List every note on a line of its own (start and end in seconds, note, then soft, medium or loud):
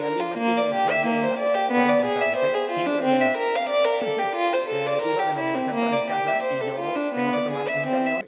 0.02 0.19 A#4 medium
0.20 0.38 F4 medium
0.38 0.56 A#3 medium
0.57 0.74 D5 medium
0.74 0.90 G4 medium
0.90 1.06 E5 medium
1.06 1.22 A#3 medium
1.23 1.38 C5 medium
1.39 1.54 D5 medium
1.55 1.71 G4 medium
1.71 1.87 B3 medium
1.89 2.04 D5 medium
2.05 2.20 G#4 medium
2.21 2.37 E5 medium
2.37 2.53 C5 medium
2.54 2.70 G#4 medium
2.71 2.86 F4 medium
2.86 3.03 D4 medium
3.03 3.19 C4 medium
3.21 3.37 E5 medium
3.37 3.53 A#4 medium
3.56 3.70 F5 medium
3.69 3.85 D5 medium
3.85 4.01 A#4 medium
4.03 4.18 A4 medium
4.19 4.35 G4 medium
4.36 4.51 F4 medium
4.53 4.69 C5 medium
4.69 4.84 A4 medium
4.86 5.02 D5 medium
5.02 5.18 A#4 medium
5.19 5.36 G4 medium
5.38 5.54 E4 medium
5.55 5.73 C4 medium
5.74 5.91 A#3 medium
5.93 6.10 D5 medium
6.10 6.27 G4 medium
6.28 6.44 E5 medium
6.43 6.60 C5 medium
6.61 6.78 A4 medium
6.79 6.96 F4 medium
6.96 7.14 D4 medium
7.15 7.32 B3 medium
7.33 7.51 D5 soft
7.51 7.68 G#4 medium
7.68 7.86 E5 medium
7.87 8.04 C4 medium
8.06 8.21 E5 medium